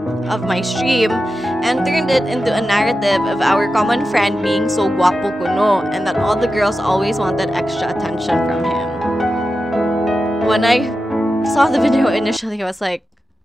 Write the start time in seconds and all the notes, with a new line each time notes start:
0.06 B2
0.42 F#3 E5
0.75 E4 F#5
1.10 F#4 A5
1.44 E4 G#5
1.77 F#3 F#5
2.12 C#3
2.43 G#3 E5
2.77 C#4 G#5
3.11 E4 B5
3.46 C#4 A5
3.78 G#3 G#5
4.13 G#2
4.43 C5
4.48 D#3
4.80 C4
5.11 D#4 D#5
5.45 C4 F#5
5.82 D#3
6.14 C#2 G#4 E5
6.52 G#2
6.87 C#3
7.22 E3 C#5
7.58 C#3 E5
7.77 F#5
7.96 G#2 G#5
8.29 E2 B4 E5 G#5
8.64 B5
9.01 G#3 B3 E4 G#5
9.20 B4 F#5
9.72 G#3 B3 E4 E5
10.07 D#5
10.41 A2 A4 C#5 E5
11.10 A3 C#4 E4
11.44 G#5
11.61 F#5
11.76 A3 C#4 E4 E5
11.92 C#5